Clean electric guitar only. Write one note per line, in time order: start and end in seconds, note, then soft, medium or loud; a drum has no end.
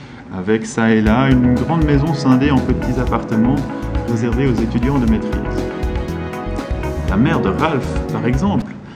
1.19 muted clean electric guitar stroke soft
1.32 1.41 G#3 medium
1.44 1.54 B3 medium
1.69 1.79 C#4 medium
1.82 muted clean electric guitar stroke soft
1.94 2.04 C#4 medium
2.32 2.41 B3 medium
2.82 2.91 D4 medium
3.20 muted clean electric guitar stroke soft
3.33 3.42 A3 medium
3.45 3.54 B3 medium
3.70 3.79 C#4 medium
3.83 muted clean electric guitar stroke soft
3.95 4.04 C#4 medium
4.33 4.42 B3 medium
4.58 muted clean electric guitar stroke soft
4.83 4.92 E4 medium
4.96 5.05 C#4 medium
5.21 muted clean electric guitar stroke soft
5.33 5.42 G#3 medium
5.45 5.55 B3 medium
5.71 5.80 C#4 medium
5.83 muted clean electric guitar stroke soft
5.96 6.05 C#4 medium
6.33 6.43 B3 medium
6.83 6.93 D#4 medium
7.21 muted clean electric guitar stroke soft
7.34 7.43 A#3 medium
7.46 7.56 B3 medium
7.71 7.81 C#4 medium
7.83 muted clean electric guitar stroke soft
7.96 8.05 C#4 medium
8.34 8.43 B3 medium
8.58 muted clean electric guitar stroke soft